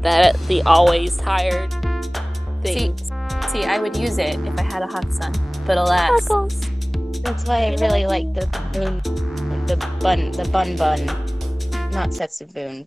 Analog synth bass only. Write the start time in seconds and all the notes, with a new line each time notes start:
Already playing: D2
0.87 A1
1.19 C2
2.14 D2
2.47 D2
2.79 C2
5.98 A1
6.30 C2
7.26 D2
7.58 D2
7.90 C2
8.73 G1
9.06 D2
11.09 A1
11.41 C2